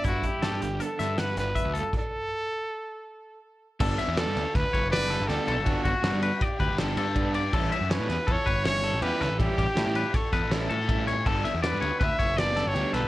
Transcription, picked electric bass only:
\new Staff \with { instrumentName = "Picked electric bass" } { \clef bass \time 5/4 \key g \lydian \tempo 4 = 161 g,,8 r8 g,16 g,16 g,,8 r8 g,4 g,,8 r16 d,8 r16 | r1 r4 | g,,8 r16 e,8 g,16 d,16 r16 d,16 r16 fis,,4~ fis,,16 g,,16 d,16 r16 b,,16 g,,16~ | g,,16 r16 g,,16 r16 g,16 g,8 r8. d,16 g,,8. g,4. |
a,,8 r16 fis,8 a,16 e,16 r16 e,16 r16 g,,4~ g,,16 a,,16 e,16 r16 cis,16 a,,16~ | a,,16 r16 a,,16 r16 a,16 a,8 r8. e,16 a,,8. a,4. | g,,8 r16 e,8 g,16 d,16 r16 d,16 r16 fis,,4~ fis,,16 g,,16 d,16 r16 b,,16 g,,16 | }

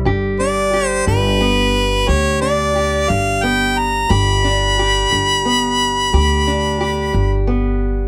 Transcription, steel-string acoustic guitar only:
\new Staff \with { instrumentName = "Steel-string acoustic guitar" } { \time 12/8 \key g \major \tempo 4. = 59 << { <g g'>8 d'8 g'4 b4 g'8 d'8 g'4 b4 | g'8 d'8 g'4 b4 g'8 d'8 g'4 b4 | } \\ { g,4 r8 g,4 r8 g,4 r8 g,4 r8 | g,4 r8 g,4 r8 g,4 r8 g,4 r8 | } >> }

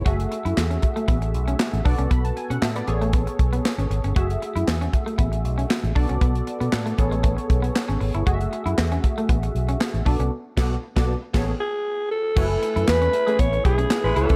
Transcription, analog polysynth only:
\new Staff \with { instrumentName = "Analog polysynth" } { \time 4/4 \key fis \minor \tempo 4 = 117 << { r1 | b''16 a''16 gis''16 fis''16 e''16 d''8 r2 r16 | r1 | r1 |
r1 | r1 | r1 | } \\ { <a fis' gis' e''>2.~ <a fis' gis' e''>8 <b fis' a' d''>8~ | <b fis' a' d''>4. <b gis' a' cis''>2~ <b gis' a' cis''>8 | <a fis' gis' e''>2.~ <a fis' gis' e''>8 <b fis' a' d''>8~ | <b fis' a' d''>4. <b gis' a' cis''>2~ <b gis' a' cis''>8 |
<a fis' gis' dis'' e''>2.~ <a fis' gis' dis'' e''>8 <b fis' a' d''>8 | r8 <b fis' a' d''>8 r16 <b fis' a' d''>8 r16 <b gis' a' cis''>8 r4. | <a e' b' gis''>1 | } >> }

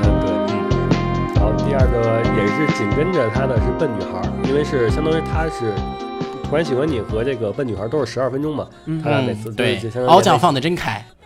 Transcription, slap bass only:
\new Staff \with { instrumentName = "Slap bass" } { \clef bass \time 4/4 \key c \phrygian \tempo 4 = 68 f,,16 r8 f,,8 r16 f,,8 r8 f,,16 r8 f,,16 r16 c,16 | c,16 r8 c,8 r16 c,8 r8 c,16 r8 c,16 r16 f,16 | c,16 r8 c,8 r16 c,8 r8 c,16 r8 c,16 c16 r16 | }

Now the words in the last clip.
嗯，对，嗯。然后第二个也是紧跟着他的是笨女孩，因为是相当于他是突然喜欢你和这个笨女孩都是十二分钟嘛，嗯他俩每次对是相当，于凹酱放的真开。